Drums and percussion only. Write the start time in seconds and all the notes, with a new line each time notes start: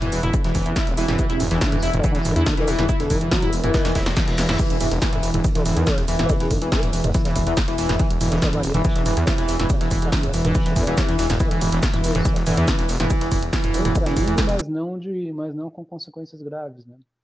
0.02 closed hi-hat, mid tom
0.12 open hi-hat, shaker
0.23 closed hi-hat, mid tom
0.34 kick, closed hi-hat, shaker
0.44 snare, closed hi-hat
0.55 kick, mid tom, open hi-hat, shaker
0.66 closed hi-hat
0.76 kick, snare, closed hi-hat, shaker
0.87 snare, closed hi-hat
0.97 snare, open hi-hat, shaker
1.08 snare, closed hi-hat, mid tom
1.19 kick, closed hi-hat, shaker
1.30 closed hi-hat
1.40 mid tom, open hi-hat, shaker
1.51 snare, closed hi-hat
1.61 kick, snare, closed hi-hat, shaker
1.72 closed hi-hat, mid tom
1.83 open hi-hat, shaker
1.93 closed hi-hat, mid tom
2.04 kick, closed hi-hat, shaker
2.15 snare, closed hi-hat
2.25 mid tom, open hi-hat, shaker
2.36 closed hi-hat
2.46 kick, snare, closed hi-hat, shaker
2.57 snare, closed hi-hat
2.68 snare, open hi-hat, shaker
2.79 snare, closed hi-hat, mid tom
2.89 kick, closed hi-hat, shaker
3.00 snare, closed hi-hat
3.10 kick, mid tom, open hi-hat, shaker
3.21 closed hi-hat
3.31 kick, snare, closed hi-hat, open hi-hat
3.42 closed hi-hat, mid tom
3.53 open hi-hat, shaker
3.64 closed hi-hat, mid tom
3.74 kick, snare, closed hi-hat, shaker
3.85 snare, closed hi-hat, shaker
3.95 kick, snare, mid tom, open hi-hat, shaker
4.06 snare, closed hi-hat, shaker
4.17 kick, snare, closed hi-hat, shaker
4.28 snare, closed hi-hat
4.38 snare, open hi-hat, shaker
4.49 snare, closed hi-hat, mid tom
4.59 kick, closed hi-hat, crash, ride, shaker
4.70 closed hi-hat, ride
4.81 mid tom, open hi-hat, ride, shaker
4.91 snare, closed hi-hat, ride
5.02 kick, snare, closed hi-hat, ride, shaker
5.13 closed hi-hat, mid tom, ride
5.23 open hi-hat, ride, shaker
5.34 closed hi-hat, mid tom, ride
5.44 kick, closed hi-hat, ride, shaker
5.55 snare, closed hi-hat, ride
5.66 mid tom, open hi-hat, ride, shaker
5.77 closed hi-hat, ride
5.87 kick, snare, closed hi-hat, ride, shaker
5.98 snare, closed hi-hat, ride
6.08 snare, open hi-hat, ride, shaker
6.19 snare, closed hi-hat, mid tom, ride
6.29 kick, closed hi-hat, ride, shaker
6.40 snare, closed hi-hat, ride
6.51 kick, mid tom, open hi-hat, ride, shaker
6.62 closed hi-hat, ride
6.72 kick, snare, closed hi-hat, open hi-hat, ride
6.83 closed hi-hat, mid tom, ride
6.93 open hi-hat, ride, shaker
7.04 closed hi-hat, mid tom, ride
7.14 kick, closed hi-hat, ride, shaker
7.25 snare, closed hi-hat, ride
7.36 kick, mid tom, open hi-hat, ride, shaker
7.47 closed hi-hat, ride
7.57 kick, snare, closed hi-hat, ride, shaker
7.68 snare, closed hi-hat, ride
7.78 snare, open hi-hat, ride, shaker
7.89 snare, closed hi-hat, mid tom, ride
8.00 kick, closed hi-hat, ride, shaker
8.10 closed hi-hat, ride
8.21 mid tom, open hi-hat, ride, shaker
8.32 snare, closed hi-hat, ride
8.42 kick, snare, closed hi-hat, ride, shaker
8.53 closed hi-hat, mid tom, ride
8.63 open hi-hat, ride, shaker
8.74 closed hi-hat, mid tom, ride
8.85 kick, closed hi-hat, ride, shaker
8.96 snare, closed hi-hat, ride
9.06 mid tom, open hi-hat, ride, shaker
9.17 closed hi-hat, ride
9.27 kick, snare, closed hi-hat, ride, shaker
9.38 snare, closed hi-hat, ride
9.48 snare, open hi-hat, ride, shaker
9.60 snare, closed hi-hat, mid tom, ride
9.70 kick, closed hi-hat, ride, shaker
9.81 snare, closed hi-hat, ride
9.91 kick, mid tom, open hi-hat, ride, shaker
10.02 closed hi-hat, ride
10.12 kick, snare, closed hi-hat, open hi-hat, ride
10.23 closed hi-hat, mid tom, ride
10.34 open hi-hat, ride, shaker
10.45 closed hi-hat, mid tom, ride
10.55 kick, closed hi-hat, ride, shaker
10.66 snare, closed hi-hat, ride
10.76 kick, mid tom, open hi-hat, ride, shaker
10.87 closed hi-hat, ride
10.97 kick, snare, closed hi-hat, ride, shaker
11.08 snare, closed hi-hat, ride
11.19 snare, open hi-hat, ride, shaker
11.30 snare, closed hi-hat, mid tom, ride, shaker
11.40 kick, closed hi-hat, ride, shaker
11.51 closed hi-hat, ride
11.61 mid tom, open hi-hat, ride, shaker
11.72 snare, closed hi-hat, ride
11.83 kick, snare, closed hi-hat, ride, shaker
11.94 closed hi-hat, mid tom, ride
12.04 open hi-hat, ride, shaker
12.15 closed hi-hat, mid tom, ride
12.25 kick, closed hi-hat, ride, shaker
12.36 snare, closed hi-hat, ride
12.46 mid tom, open hi-hat, ride, shaker
12.57 closed hi-hat, ride
12.68 kick, snare, closed hi-hat, ride, shaker
12.79 snare, closed hi-hat, ride
12.89 snare, open hi-hat, ride, shaker
13.00 snare, closed hi-hat, mid tom, ride
13.10 kick, closed hi-hat, ride, shaker
13.21 snare, closed hi-hat, ride
13.31 kick, mid tom, open hi-hat, ride, shaker
13.43 closed hi-hat, ride
13.53 kick, snare, closed hi-hat, open hi-hat, ride
13.64 closed hi-hat, mid tom, ride
13.74 open hi-hat, ride, shaker
13.85 closed hi-hat, mid tom, ride
13.95 kick, closed hi-hat, ride, shaker
14.06 snare, closed hi-hat, ride
14.17 kick, mid tom, open hi-hat, ride, shaker
14.28 closed hi-hat, ride
14.38 kick, snare, closed hi-hat, ride, shaker
14.49 snare, closed hi-hat, ride